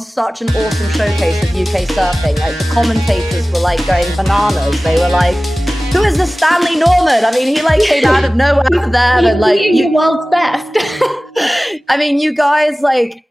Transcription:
0.48 overdriven electric guitar D#3, kick, ride, tambourine
0.60 snare, tambourine
0.71 808-style bass D#2, snare, open hi-hat, ride, tambourine
0.83 tambourine
0.95 snare, clap, ride, tambourine
1.07 808-style bass D#2, overdriven electric guitar C#4, snare, tambourine
1.18 fm electric piano G#4, snare, open hi-hat, ride, tambourine
1.31 overdriven electric guitar G#3, fm electric piano G#4, tambourine
1.42 808-style bass D#2, overdriven electric guitar A#3, kick, ride, tambourine
1.54 fm electric piano G#4, tambourine
1.66 fm electric piano G#4, open hi-hat, ride, tambourine
1.78 808-style bass D#1, ride, tambourine
1.89 overdriven electric guitar C#3, fm electric piano A#4, snare, clap, ride, tambourine
2.02 overdriven electric guitar C#4, snare, tambourine
2.13 808-style bass D#2, overdriven electric guitar D#3, kick, open hi-hat, ride, tambourine
2.25 kick, tambourine
2.36 overdriven electric guitar D#3, kick, ride, tambourine
2.49 snare, tambourine
2.60 808-style bass D#2, open hi-hat, ride, tambourine
2.72 snare, tambourine
2.84 snare, clap, ride, tambourine
2.96 808-style bass D#2, overdriven electric guitar C#4, snare, tambourine
3.07 fm electric piano A#4, kick, open hi-hat, ride, tambourine
3.19 overdriven electric guitar G#3, tambourine
3.31 808-style bass D#2, overdriven electric guitar A#3, ride, tambourine
3.44 tambourine
3.55 open hi-hat, tambourine
3.67 808-style bass D#1, tambourine
3.78 overdriven electric guitar C#3, snare, clap, ride, tambourine
3.90 overdriven electric guitar C#4, kick, tambourine
4.02 808-style bass C#2, overdriven electric guitar D#3, open hi-hat, ride, tambourine
4.14 tambourine
4.25 overdriven electric guitar C#3, ambient pad C#4 G#4 F5, kick, ride, tambourine
4.38 snare, tambourine
4.49 808-style bass C#2, snare, open hi-hat, ride, tambourine
4.62 tambourine
4.73 snare, clap, ride, tambourine
4.85 808-style bass C#2, overdriven electric guitar B3, snare, tambourine
4.97 fm electric piano G#4, snare, open hi-hat, ride, tambourine
5.09 overdriven electric guitar F3, fm electric piano G#4, tambourine
5.20 808-style bass C#2, overdriven electric guitar G#3, kick, ride, tambourine
5.32 fm electric piano G#4, tambourine
5.44 fm electric piano G#4, open hi-hat, ride, tambourine
5.56 808-style bass G#1, ride, tambourine
5.68 overdriven electric guitar B2, snare, clap, ride, tambourine
5.80 overdriven electric guitar B3, snare, tambourine
5.91 808-style bass C#2, overdriven electric guitar C#3, kick, open hi-hat, ride, tambourine
6.03 kick, tambourine
6.15 kick, ride, tambourine
6.27 snare, tambourine
6.38 open hi-hat, ride, tambourine
6.51 snare, tambourine
6.62 snare, clap, ride, tambourine
6.74 snare, tambourine
6.86 kick, open hi-hat, ride, tambourine
6.98 tambourine
7.10 ride, tambourine
7.22 tambourine
7.33 open hi-hat, tambourine
7.45 tambourine
7.56 snare, clap, ride, tambourine
7.69 kick, tambourine
7.80 open hi-hat, ride, tambourine
7.92 tambourine
8.04 808-style bass D#2, overdriven electric guitar D#3, ambient pad D#4 C#5 F#5, snare

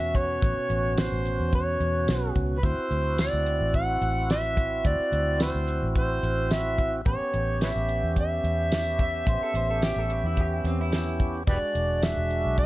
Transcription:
Already playing: fingered electric bass E2, tonewheel organ B2 C#4 F#4, harmonica E5
0.15 harmonica C#5, kick, closed hi-hat
0.42 fingered electric bass A1, kick, closed hi-hat
0.70 fingered electric bass A1, closed hi-hat
0.98 harmonica C5, snare, closed hi-hat, tambourine
1.12 fingered electric bass A1
1.25 closed hi-hat
1.39 fingered electric bass E2
1.53 harmonica C#5, kick, closed hi-hat
1.80 fingered electric bass E2, closed hi-hat
2.08 fingered electric bass B1, snare, closed hi-hat, tambourine
2.35 fingered electric bass C#2, kick, closed hi-hat
2.58 harmonica B4
2.63 fingered electric bass D2, tonewheel organ C4 E4 F#4, harmonica C5, kick, closed hi-hat
2.91 fingered electric bass D2, closed hi-hat
3.18 harmonica D5, snare, closed hi-hat, tambourine
3.33 fingered electric bass D2
3.46 closed hi-hat
3.61 fingered electric bass A1
3.74 harmonica F#5, kick, closed hi-hat
4.01 fingered electric bass A1, closed hi-hat
4.30 harmonica E5, snare, closed hi-hat, tambourine
4.57 kick, closed hi-hat
4.85 fingered electric bass D2, harmonica D5, kick, closed hi-hat
5.00 muted fingered electric bass stroke
5.12 fingered electric bass D2, closed hi-hat
5.40 harmonica C5, snare, closed hi-hat, tambourine
5.55 fingered electric bass D2
5.68 closed hi-hat
5.83 fingered electric bass A1
5.96 harmonica C5, kick, closed hi-hat
6.23 fingered electric bass A1, closed hi-hat
6.51 harmonica E5, snare, closed hi-hat, tambourine
6.78 kick, closed hi-hat
7.05 fingered electric bass A1, tonewheel organ B3 C#4 G4, harmonica C#5, kick, closed hi-hat
7.20 muted fingered electric bass stroke
7.34 fingered electric bass A1, closed hi-hat
7.61 harmonica B4 C#5 E5, snare, closed hi-hat, tambourine
7.75 fingered electric bass A1
7.89 closed hi-hat
8.03 fingered electric bass E2
8.16 harmonica E5, kick, closed hi-hat
8.44 fingered electric bass E2, closed hi-hat
8.72 snare, closed hi-hat, tambourine
8.99 clean electric guitar E5, kick, closed hi-hat
9.27 fingered electric bass A1, clean electric guitar C5, kick, closed hi-hat
9.41 clean electric guitar A4, muted fingered electric bass stroke
9.54 fingered electric bass A1, clean electric guitar C5, closed hi-hat
9.71 clean electric guitar A4
9.82 clean electric guitar G4, snare, closed hi-hat, tambourine
9.96 fingered electric bass A1, clean electric guitar A4
10.10 clean electric guitar G4, closed hi-hat
10.24 fingered electric bass E2, clean electric guitar E4
10.37 clean electric guitar G4, kick, closed hi-hat
10.54 clean electric guitar E4
10.64 fingered electric bass E2, clean electric guitar C4, closed hi-hat
10.81 clean electric guitar E4
10.92 clean electric guitar E4, snare, closed hi-hat, tambourine
11.20 kick, closed hi-hat
11.47 fingered electric bass E1, tonewheel organ G#3 D4 F#4, harmonica G4 B4 D5, kick, closed hi-hat
11.62 muted fingered electric bass stroke
11.75 fingered electric bass E1, closed hi-hat
12.03 harmonica E5, snare, closed hi-hat, tambourine
12.17 fingered electric bass E1
12.30 closed hi-hat
12.45 fingered electric bass B1
12.58 harmonica E5, kick, closed hi-hat

